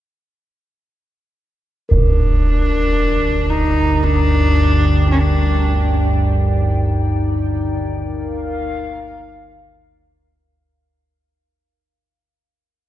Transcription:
1.89 10.44 A#4 medium
1.89 concert bass drum medium
1.93 10.55 G1 medium
1.93 10.55 D2 medium
1.93 3.51 D4 medium
1.93 7.87 G4 medium
3.03 7.86 D5 medium
3.35 7.88 G5 medium
3.50 4.05 D#4 medium
4.04 5.10 D4 loud
5.10 6.14 D4 medium
6.22 10.46 D#4 medium
7.94 10.44 A#4 medium
8.12 10.46 F5 medium

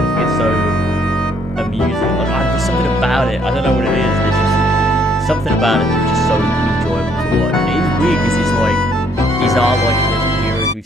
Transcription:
0.00 0.13 B1 soft
0.00 0.13 B2 medium
0.00 0.12 D#3 soft
0.00 0.13 F#3 soft
0.00 0.13 B3 soft
0.00 1.30 D#4 medium
0.00 0.13 F#4 medium
0.00 1.29 D#5 medium
0.14 1.71 F#1 medium
0.14 1.72 F#1 medium
0.14 1.72 F#2 medium
0.14 1.70 D#3 medium
0.14 1.71 F#3 medium
0.14 1.72 B3 medium
0.19 1.73 F#4 medium
1.56 1.67 F#4 soft
1.56 1.66 F#5 medium
1.79 1.99 E2 soft
1.79 1.99 E3 soft
1.79 1.99 G3 soft
1.79 1.99 B3 soft
1.79 1.99 E4 soft
1.79 1.86 E4 medium
1.79 1.99 G4 soft
1.79 1.85 E5 medium
1.91 2.25 D4 soft
1.91 2.27 D5 medium
2.01 3.57 B1 medium
2.01 3.57 B2 medium
2.01 3.56 E3 medium
2.01 3.56 G3 medium
2.01 3.57 G3 medium
2.01 3.57 B3 medium
2.01 3.57 E4 medium
2.01 3.58 G4 medium
2.24 2.69 E4 medium
2.24 2.73 E5 medium
2.72 3.16 B3 medium
2.72 3.20 B4 medium
3.18 3.30 C4 medium
3.18 3.28 C5 medium
3.41 3.53 B3 medium
3.41 3.53 B4 medium
3.51 3.86 C4 medium
3.51 3.88 C5 medium
3.64 3.84 C2 medium
3.64 3.84 C3 soft
3.64 3.84 E3 soft
3.64 3.84 G3 soft
3.64 3.84 C4 soft
3.64 3.84 E4 soft
3.64 3.84 G4 soft
3.85 5.41 G1 medium
3.85 5.42 G1 medium
3.85 5.41 G2 medium
3.85 5.40 E3 medium
3.85 5.40 G3 medium
3.85 5.41 G3 medium
3.85 5.41 C4 medium
3.85 4.30 E4 medium
3.85 5.41 E4 medium
3.85 5.42 G4 medium
3.85 4.29 E5 medium
4.31 5.22 A4 medium
4.31 5.28 A5 loud
5.25 5.38 B4 medium
5.25 5.36 B5 medium
5.46 5.69 A1 medium
5.46 5.69 A2 medium
5.46 5.69 E3 soft
5.46 5.69 A3 soft
5.46 5.69 B3 soft
5.46 5.69 E4 medium
5.46 5.54 A4 medium
5.46 5.52 A5 medium
5.50 5.69 A4 medium
5.58 5.93 G4 medium
5.58 5.95 G5 medium
5.71 7.24 E1 medium
5.71 7.24 E2 medium
5.71 7.23 E3 medium
5.71 7.23 A3 medium
5.71 7.24 A3 medium
5.71 7.24 B3 medium
5.71 7.24 E4 medium
5.71 7.25 A4 medium
5.90 6.37 A4 medium
5.90 6.35 A5 medium
6.39 6.83 D4 medium
6.39 6.82 D5 medium
6.84 7.08 E4 medium
6.84 7.09 E5 medium
7.07 7.20 D4 medium
7.07 7.20 D5 medium
7.18 7.52 D#4 medium
7.18 7.51 D#5 medium
7.31 7.51 B1 soft
7.31 7.51 B1 medium
7.31 7.51 B2 medium
7.31 7.50 D#3 soft
7.31 7.51 F#3 soft
7.31 7.51 B3 soft
7.31 7.51 D#4 soft
7.31 7.51 F#4 soft
7.51 9.09 F#1 medium
7.51 9.10 F#1 medium
7.51 9.09 F#2 medium
7.51 9.08 D#3 medium
7.51 9.09 F#3 medium
7.51 9.10 F#3 medium
7.51 9.10 B3 medium
7.51 9.10 D#4 medium
7.51 9.10 F#4 medium
7.51 7.98 F#4 medium
7.51 7.97 F#5 medium
8.00 8.92 B4 medium
8.00 8.90 B5 medium
8.91 9.05 A4 medium
8.91 9.03 A5 medium
9.17 9.38 C2 medium
9.17 9.38 C2 soft
9.17 9.38 C3 soft
9.17 9.38 E3 soft
9.17 9.37 G3 soft
9.17 9.38 G3 soft
9.17 9.37 C4 soft
9.17 9.38 C4 soft
9.17 9.38 E4 soft
9.17 9.38 G4 soft
9.17 9.25 G4 medium
9.17 9.23 G5 medium
9.17 10.53 C6 medium
9.29 9.62 F#4 medium
9.29 9.65 F#5 medium
9.40 10.74 G1 medium
9.40 10.74 G2 medium
9.40 10.74 E3 medium
9.40 10.74 G3 medium
9.40 10.74 C4 medium
9.40 10.74 E4 medium
9.40 10.74 G4 medium
9.63 10.08 G4 medium
9.63 10.07 G5 medium
10.11 10.55 E4 medium
10.11 10.54 E5 medium
10.57 10.74 D6 medium

